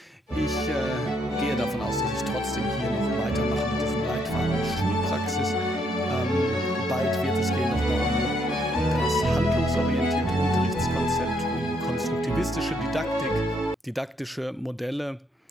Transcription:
0.31 cello section D2, double bass section D2, viola section F#3 D4, violin section A4 D5
0.56 viola section A3 F#4, violin section F#4 F#5
0.81 viola section F#3 D4, violin section A4 D5
1.06 viola section A3 F#4, violin section F#4 E5 F#5
1.31 viola section G3 D4, violin section B4 D5 F#5
1.55 viola section B3, violin section G4 B4 G5
1.80 double bass section C#2, cello section C#2, viola section G3 E4, violin section A4 A5
2.05 viola section A3 C#4, violin section G4 C#5
2.31 viola section G3 E4, violin section A4 G5
2.56 viola section A3 C#4, violin section G4 C#5
2.80 viola section G3 E4, violin section A4 E5
3.06 viola section A3 C#4, violin section G4 C#5
3.30 cello section D2, double bass section D2, viola section F#3 D4, violin section A4 D5
3.56 viola section A3 F#4, violin section F#4 D5
3.80 viola section F#3 D4, violin section A4
4.04 viola section A3 F#4, violin section F#4 D5 E5
4.29 double bass section E1, cello section E2, viola section G3 C#4, violin section E4 A4 F#5
4.54 viola section A3 E4, violin section G4 C#5 G5
4.77 double bass section F#1, cello section F#2, viola section A3 D4, violin section A4 A5
5.03 viola section F#3 A3, violin section F#4 D5
5.28 viola section A3 D4, violin section A4 F#5
5.53 viola section F#3 A3, violin section F#4 D5
5.77 viola section A3 D4, violin section A4 D5
6.02 viola section F#3 A3, violin section F#4 D5
6.26 viola section A3 C#4, violin section A4 C#5
6.51 viola section F#3 A3, violin section F#4 C#5
6.76 viola section A3 C#4, violin section A4
7.01 viola section F#3 A3, violin section F#4 C#5 E5
7.26 viola section A3 C#4, violin section A4 F#5
7.50 viola section F#3 A3, violin section F#4 C#5 G#5
7.74 double bass section D2, cello section D2, viola section D3 B3, violin section D4 B4 F#5
8.00 viola section F#3 D4, violin section F#4 D5
8.25 viola section D3 B3, violin section D4 B4
8.50 viola section F#3 D4, violin section F#4 D5 G#5
8.74 cello section D#2, double bass section D#2, viola section D#3 B3, violin section D#4 B4 A5
9.00 viola section F#3 A3, violin section F#4 A4 B5
9.25 double bass section E1, cello section E2, viola section G#3 E4, violin section B4 E5
9.51 viola section B3 G#4, violin section G#4 E5
9.75 viola section G#3 E4, violin section B4
10.00 viola section B3 G#4, violin section G#4 E5 F#5
10.13 violin section G#5
10.25 double bass section F#1, cello section F#2, viola section A3 C#4, violin section F#4 A4 A5
10.51 viola section F#3 A3, violin section F#4 A4
10.76 double bass section E1, cello section E2, viola section G#3 E4, violin section G#4 B4 A5
11.02 viola section B3 G#4, violin section E4 G#4
11.27 viola section G#3 E4, violin section G#4 B4 G#5
11.53 viola section B3 G#4, violin section E4 G#4
11.78 viola section G#3 E4, violin section G#4 B4
12.03 viola section B3 G#4, violin section E4 G#4
12.28 double bass section A1, cello section A2, viola section C#4 E4, violin section A5
12.54 viola section C#4 E4, violin section F#4 A5
12.79 double bass section A1, cello section A2, viola section C#4 E4, violin section E4 A5
13.03 viola section C#4 E4, violin section C#5 A5
13.28 double bass section A1, cello section A2, viola section C#4 E4, violin section A4 A5
13.53 viola section C#4 E4, violin section A5

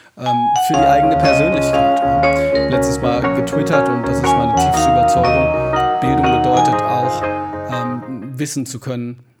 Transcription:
0.26 vibraphone G#5
0.56 vibraphone F#5
0.73 fingered electric bass C#2, accordion F3 G#3 C#4, tine electric piano C#4 F4 G#4 C#5, vibraphone F5
1.03 tine electric piano C#4 F4 G#4 C#5
1.14 fingered electric bass D#2
1.23 fingered electric bass C#2, tine electric piano C#4 F4 G#4 C#5, clean electric guitar F4 G#4 C#5, vibraphone D#5
1.52 fingered electric bass C2, tine electric piano C#4 F4 G#4 C#5
1.73 tine electric piano C#4 F4 G#4 C#5, vibraphone F5
2.02 fingered electric bass C#2, tine electric piano C#4 F4 G#4 C#5
2.14 fingered electric bass D#2
2.23 tine electric piano C#4 F4 G#4 C#5, clean electric guitar F4 G#4 C#5, vibraphone C#5
2.52 fingered electric bass D2, tine electric piano C#4 F4 G#4 C#5, vibraphone A#4
2.72 fingered electric bass C#2, accordion F#3 A#3, tine electric piano C#4 F#4 A#4 C#5
3.02 tine electric piano C#4 F#4 A#4 C#5
3.14 fingered electric bass C#2
3.23 fingered electric bass A#1, tine electric piano C#4 F#4 A#4 C#5, clean electric guitar F#4 A#4 C#5
3.52 fingered electric bass A#1, tine electric piano C#4 F#4 A#4 C#5
3.73 tine electric piano C#4 F#4 A#4 C#5
4.03 fingered electric bass C#2, tine electric piano C#4 F#4 A#4 C#5
4.14 fingered electric bass D#2
4.23 tine electric piano C#4 F#4 A#4, clean electric guitar F#4 A#4 C#5, vibraphone G#5
4.53 fingered electric bass E2, tine electric piano C#4 F#4 A#4 C#5
4.57 vibraphone F#5
4.74 fingered electric bass D#2, accordion D#3 D#4, tine electric piano D#4 F#4 A#4 D#5, clean electric guitar D#4, vibraphone F5
5.03 clean electric guitar C#4, tine electric piano D#4 F#4 A#4 D#5
5.15 fingered electric bass F2
5.23 fingered electric bass D#2, clean electric guitar C#4 F#4 A#4 D#5, tine electric piano D#4 F#4 A#4 D#5, vibraphone D#5
5.54 fingered electric bass C2, tine electric piano D#4 F#4 A#4 D#5
5.73 tine electric piano D#4 F#4 A#4 D#5, vibraphone F#5
6.04 fingered electric bass C#2, tine electric piano D#4 F#4 A#4 D#5, clean electric guitar D#4
6.15 fingered electric bass D#2
6.23 tine electric piano D#4 F#4 A#4 D#5, clean electric guitar D#4 F#4 A#4 D#5, vibraphone F#5
6.53 fingered electric bass A1, tine electric piano D#4 F#4 A#4 D#5, vibraphone G#5
6.72 fingered electric bass G#1, accordion G#3 C4 D#4, tine electric piano D#4 G#4 C5 D#5, clean electric guitar G#4
7.03 tine electric piano D#4 G#4 C5 D#5, clean electric guitar F4
7.13 fingered electric bass G#1
7.22 fingered electric bass F#1, tine electric piano D#4 G#4 C5 D#5, clean electric guitar D#4 G#4 C5 D#5
7.53 fingered electric bass F#1, tine electric piano D#4 G#4 C5 D#5
7.72 tine electric piano D#4 G#4 C5 D#5
7.88 fingered electric bass G#1
8.02 fingered electric bass A#1, tine electric piano D#4 G#4 C5 D#5, clean electric guitar F4
8.13 fingered electric bass G#1
8.22 tine electric piano D#4 G#4 C5 D#5, clean electric guitar D#4 G#4 C5 D#5
8.38 fingered electric bass A#1
8.52 tine electric piano D#4 G#4 C5 D#5

